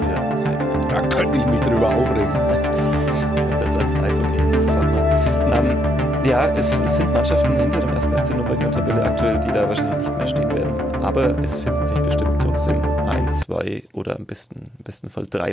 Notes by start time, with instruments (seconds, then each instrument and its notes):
Already playing: analog synth pad D3 A3 G4 D5 A5, synth texture A5
0.02 analog synth bass D2, synth arpeggio sound D2
0.16 synth arpeggio sound C3
0.31 synth arpeggio sound D3
0.45 synth arpeggio sound D3
0.60 synth arpeggio sound D3, soft synth lead C5
0.75 synth arpeggio sound D2
0.89 synth arpeggio sound C3
1.04 synth arpeggio sound D3
1.17 synth arpeggio sound D3, soft synth lead D5
1.33 synth arpeggio sound D3
1.47 synth arpeggio sound D2
1.62 synth arpeggio sound C3
1.76 synth arpeggio sound D3, soft synth lead E5
1.91 synth arpeggio sound D3
2.06 synth arpeggio sound D3
2.20 synth arpeggio sound D2
2.34 synth arpeggio sound C3, soft synth lead D5
2.49 synth arpeggio sound D3
2.64 synth arpeggio sound D3
2.78 synth arpeggio sound D3
2.93 synth arpeggio sound D2
3.08 synth arpeggio sound C3
3.22 synth arpeggio sound D3
3.37 synth arpeggio sound D3
3.51 synth arpeggio sound D3
3.66 synth arpeggio sound D2
3.80 synth arpeggio sound C3
3.95 synth arpeggio sound D3
4.09 synth arpeggio sound D3, soft synth lead A4
4.24 synth arpeggio sound D3
4.38 synth arpeggio sound D2
4.53 synth arpeggio sound C3
4.68 synth arpeggio sound D3, soft synth lead E5
4.82 synth arpeggio sound D3
4.97 synth arpeggio sound D3
5.11 synth arpeggio sound D2
5.26 synth arpeggio sound C3, soft synth lead D5
5.40 synth arpeggio sound D3
5.55 synth arpeggio sound D3
5.70 synth arpeggio sound D3
5.84 synth arpeggio sound D2, soft synth lead D5
5.99 synth arpeggio sound C3
6.13 synth arpeggio sound D3
6.28 synth arpeggio sound D3
6.42 synth arpeggio sound D3
6.57 synth arpeggio sound D2
6.72 synth arpeggio sound C3
6.86 synth arpeggio sound D3
7.01 synth arpeggio sound D3
7.15 synth arpeggio sound D3
7.30 synth arpeggio sound D2
7.44 synth arpeggio sound C3
7.59 synth arpeggio sound D3
7.73 synth arpeggio sound D3
7.88 synth arpeggio sound D3
8.02 synth arpeggio sound D2
8.17 synth arpeggio sound C3
8.32 synth arpeggio sound D3
8.46 synth arpeggio sound A2
8.61 synth arpeggio sound D3
8.75 synth arpeggio sound F2, soft synth lead E5
8.90 synth arpeggio sound A2
9.05 synth arpeggio sound D2
9.19 synth arpeggio sound D2
9.34 analog synth bass D2, synth arpeggio sound D2, analog synth pad D3, soft synth lead F5, synth texture A5
9.46 synth arpeggio sound C3, analog synth pad A3
9.63 synth arpeggio sound D3
9.78 synth arpeggio sound D3
9.92 synth arpeggio sound D3, soft synth lead D5
10.06 synth arpeggio sound D2, analog synth pad F4
10.21 synth arpeggio sound C3
10.36 synth arpeggio sound D3
10.50 synth arpeggio sound D3, soft synth lead C5
10.65 synth arpeggio sound D3, analog synth pad A5
10.79 synth arpeggio sound D2
10.86 analog synth pad D5
10.94 synth arpeggio sound C3
11.08 synth arpeggio sound D3
11.23 synth arpeggio sound D3
11.38 synth arpeggio sound D3
11.52 synth arpeggio sound D2
11.67 synth arpeggio sound C3, soft synth lead D5
11.81 synth arpeggio sound D3
11.96 synth arpeggio sound D3
12.11 synth arpeggio sound D3
12.25 synth arpeggio sound D2
12.40 synth arpeggio sound C3
12.54 synth arpeggio sound D3
12.69 synth arpeggio sound D3
12.83 synth arpeggio sound D3
12.98 synth arpeggio sound D2
13.12 synth arpeggio sound C3
13.27 synth arpeggio sound D3